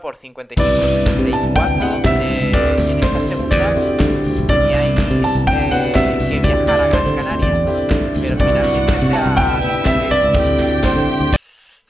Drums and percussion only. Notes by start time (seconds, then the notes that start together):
0.57 kick, crash
0.69 closed hi-hat
0.82 clap, open hi-hat
0.93 closed hi-hat
1.06 kick, snare, clap
1.19 closed hi-hat
1.31 open hi-hat
1.43 closed hi-hat
1.56 kick, closed hi-hat
1.68 closed hi-hat
1.80 open hi-hat
1.91 closed hi-hat
2.04 kick, snare, clap
2.17 closed hi-hat
2.28 open hi-hat
2.41 closed hi-hat
2.53 kick, closed hi-hat
2.66 closed hi-hat
2.78 clap, open hi-hat
2.90 closed hi-hat
3.03 kick, snare, clap
3.15 closed hi-hat
3.27 open hi-hat
3.39 closed hi-hat
3.52 kick, closed hi-hat
3.64 closed hi-hat
3.76 open hi-hat
3.87 closed hi-hat
3.99 kick, snare, clap
4.13 closed hi-hat
4.24 open hi-hat
4.36 closed hi-hat
4.48 kick, closed hi-hat
4.61 closed hi-hat
4.74 clap, open hi-hat
4.85 closed hi-hat
4.97 kick, snare, clap
5.11 closed hi-hat
5.24 open hi-hat
5.34 closed hi-hat
5.47 kick, closed hi-hat
5.59 closed hi-hat
5.71 open hi-hat
5.82 closed hi-hat
5.95 kick, snare, clap
6.09 closed hi-hat
6.20 open hi-hat
6.32 closed hi-hat
6.44 kick, closed hi-hat
6.56 closed hi-hat
6.68 clap, open hi-hat
6.80 closed hi-hat
6.92 kick, snare, clap
7.06 closed hi-hat
7.19 open hi-hat
7.30 closed hi-hat
7.43 kick, closed hi-hat
7.55 closed hi-hat
7.67 open hi-hat
7.77 closed hi-hat
7.90 kick, snare, clap
8.04 closed hi-hat
8.14 open hi-hat
8.27 closed hi-hat
8.39 kick, closed hi-hat
8.52 closed hi-hat
8.64 clap, open hi-hat
8.76 closed hi-hat
8.88 kick, snare, clap
9.01 closed hi-hat
9.13 open hi-hat
9.24 closed hi-hat
9.37 kick, closed hi-hat
9.49 closed hi-hat
9.61 open hi-hat
9.72 closed hi-hat
9.85 kick, snare, clap
9.98 closed hi-hat
10.09 open hi-hat
10.21 closed hi-hat
10.33 kick, closed hi-hat
10.46 closed hi-hat
10.59 clap, open hi-hat
10.70 closed hi-hat
10.83 kick, snare, clap
10.96 closed hi-hat
11.09 open hi-hat
11.20 closed hi-hat
11.33 kick